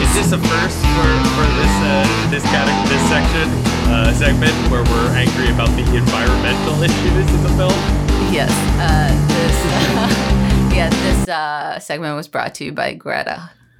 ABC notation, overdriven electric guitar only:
X:1
M:4/4
L:1/8
Q:1/4=149
K:Em
V:1 name="Overdriven electric guitar" clef=bass
E,, E,, A,, E,, D, C,2 B,, | G,,2 A,, E,, G,,2 E,,2 | [E,,B,,E,] [E,,B,,] [E,,B,,E,] [E,,B,,] [E,,B,,] [E,,B,,] [E,,B,,E,] [E,,B,,] | [E,,B,,E,] [E,,B,,] [E,,B,,E,] [E,,B,,] [E,,B,,] [E,,B,,] [E,,B,,E,] [G,,D,G,] |
[G,,D,G,] [G,,D,] [G,,D,G,] [G,,D,] [G,,D,] [G,,D,] [G,,D,G,] [G,,D,] | [G,,D,G,] [G,,D,] [G,,D,G,] [G,,D,] [G,,D,] [G,,D,] [G,,D,G,] [C,G,C] | [C,G,C] [C,G,] [C,G,C] [C,G,] [C,G,] [C,G,] [C,G,C] [C,G,] |]